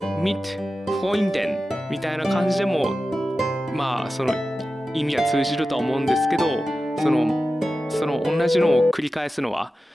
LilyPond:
\new Staff \with { instrumentName = "Nylon-string guitar" } { \time 3/4 \key c \major \tempo 4 = 102 << { b'4. c''8 d''4 | e''4 d''4 c''4 | \key a \minor c''4. e''4. | f''4. g''8 a''4 |
dis''4 cis''4 b'4 | } \\ { g,8 d'8 g8 g'8 g8 d'8 | c8 e'8 g8 g'8 g8 e'8 | c8 e'8 a8 a'8 a8 e'8 | d8 d'8 a8 a'8 a8 d'8 |
dis8 b8 a8 a'8 e8 <gis d'>8 | } >> }